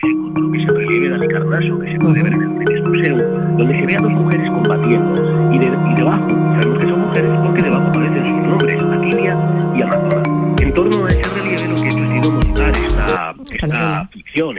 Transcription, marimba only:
X:1
M:4/4
L:1/16
Q:"Swing 16ths" 1/4=91
K:Ebm
V:1 name="Marimba"
E z E z A F z B4 z E z E z | A F z B4 z E z E z A F z B- | B3 z E z E z A F z B4 z | E z E z A F z B4 z =d d =D z |
A F z B4 E E z E z A F z B |]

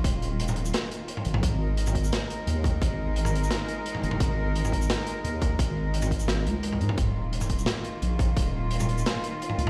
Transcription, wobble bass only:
X:1
M:4/4
L:1/16
Q:1/4=173
K:D#m
V:1 name="Wobble bass" clef=bass
D,,,8 z6 G,,, A,,, | G,,,8 z4 D,,4 | G,,,8 z6 F,,,2 | G,,,8 z4 D,,4 |
G,,,8- G,,,2 C,,4 G,,2 | D,,,8 z4 A,,,4 | D,,,8 z6 C,,2 |]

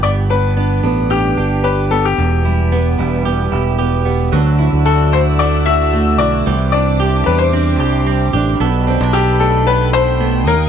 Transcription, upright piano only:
X:1
M:4/4
L:1/16
Q:1/4=112
K:G
V:1 name="Upright piano"
d2 B6 G4 B2 A G- | G12 z4 | z4 A2 c2 d2 e4 d2- | d2 d4 B c6 z3 |
z4 G2 A2 B2 c4 _B2 |]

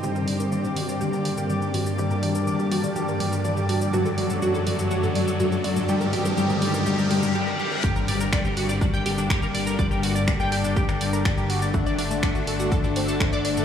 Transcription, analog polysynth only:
X:1
M:4/4
L:1/8
Q:1/4=123
K:Gm
V:1 name="Analog polysynth" clef=bass
[G,,D,G,]4 [G,,D,G,]4 | [G,,D,G,]4 [G,,D,G,]4 | [^F,,D,^F,]2 [F,,D,F,]2 [F,,D,F,]2 [F,,D,F,]2 | [G,,D,G,] [G,,D,G,] [G,,D,G,] [G,,D,G,] [G,,D,G,] [G,,D,G,] z2 |
[G,,D,G,]4- [G,,D,G,] [G,,D,G,]3 | [G,,D,G,]4- [G,,D,G,] [G,,D,G,]3 | [D,A,D]4- [D,A,D] [D,A,D]3 |]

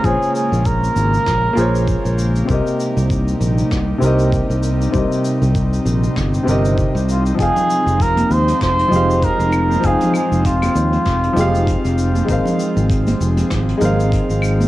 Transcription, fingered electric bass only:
X:1
M:4/4
L:1/16
Q:"Swing 16ths" 1/4=98
K:Fm
V:1 name="Fingered electric bass" clef=bass
B,,, z2 B,,,2 z A,,, z B,,, z B,,,2 z B,,,2 z | C,, z2 C,,2 z B,,, z C,, z C,,2 z C,,2 z | C,, z2 C,,2 z B,,, z G,,, z G,,,2 z C,,2 z | F,,, z2 F,,,2 z E,, z F,,, z F,,,2 z F,,,2 z |
F,,, z2 F,,,2 z E,, z F,,, z F,,,2 z F,,,2 z | A,,, z2 A,,,2 z F,,, z A,,, z A,,,2 z A,,,2 z |]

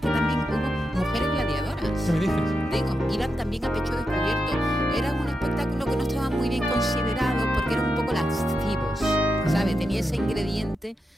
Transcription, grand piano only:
X:1
M:4/4
L:1/8
Q:"Swing" 1/4=134
K:Eb
V:1 name="Grand piano"
[DGB_d=d] z [DGBd]2 z [EGBd]2 z | [A,EGc] z [A,EGe]2 [=EGBc] [=E,DGBc]2 z | [EFAc] z [EFAde]2 [CEAB] [CEAc]2 z | [B,EGB] z [B,EGB]2 [B,DFA] [B,DFA]2 z |
[B,CEG] z [B,CE_F=F]2 [B,_DEG] [B,DEF]2 z | [A,CEG] z [A,CEF]2 z [A,CEG]2 z |]
V:2 name="Grand piano" clef=bass
E,3 z4 z | A,,3 z C,3 z | z4 B,,3 z | B,,3 z B,,3 z |
C,3 z E,3 z | A,,3 z3 [CF] [DG] |]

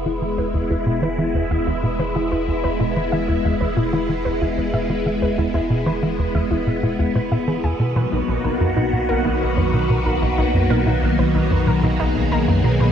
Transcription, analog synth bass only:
X:1
M:4/4
L:1/16
Q:1/4=93
K:Elyd
V:1 name="Analog synth bass" clef=bass
E, E, E,, E,, E,, B,, E, E, E,, E,, E,, B,, E, E, E,, E,, | E,, B,, E, E, E,, E,, E,, B,, E, E, E,, E,, E,, B,, E, E, | E,, E,, E,, B,, E, E, E,, E,, E,, B,, B,, E,, B,, B,, E, E,, | B,, B,, B,,, B,,, B,,, F,, B,, B,, B,,, B,,, B,,, F,, B,, B,, B,,, B,,, |
B,,, F,, B,, B,, B,,, B,,, B,,, F,, B,, B,, B,,, B,,, B,,, F,, B,, B,, |]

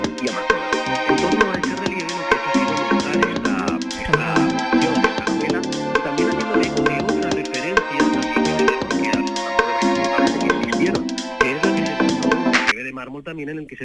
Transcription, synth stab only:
X:1
M:4/4
L:1/16
Q:"Swing 16ths" 1/4=132
K:Bblyd
V:1 name="Synth stab"
[B,D_EG] z4 z [B,DEG] z2 [B,DEG] z [B,DEG] z2 [_A,C_DF] z | [_A,C_DF] z4 z [A,CDF] z2 [A,CDF] z [A,CDF] z2 [A,CDF] z | [G,=B,CE] z4 z [G,B,CE] z2 [G,B,CE] z [G,B,CE] z2 [G,B,CE] z | [CEFA] z4 z [CEFA] z2 [CEFA] z [CEFA] z2 [B,D_EG] z |
[B,D_EG] z4 z [B,DEG] z2 [B,DEG] z [B,DEG] z2 [_A,C_DF] z | [_A,C_DF] z4 z [A,CDF] z2 [A,CDF] z [A,CDF] z2 [A,CDF] z | [G,=B,CE] z4 z [G,B,CE] z2 [G,B,CE] z [G,B,CE]2 [G,B,CE] z2 |]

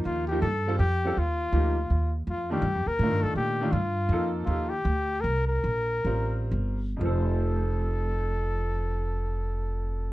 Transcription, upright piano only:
X:1
M:3/4
L:1/8
Q:"Swing" 1/4=163
K:Eblyd
V:1 name="Upright piano"
[F,B,EF] [F,B,EG] z [G,CFA] z [G,CFA] | z2 [F,B,EG] z3 | z [E,A,DF] z2 [E,A,DF]2- | [E,A,DF] [E,A,DF] z2 [F,B,EA]2 |
[F,B,EG] z4 z | z2 [G,CFB]3 z | [F,,F,CAc]6- | [F,,F,CAc]6 |]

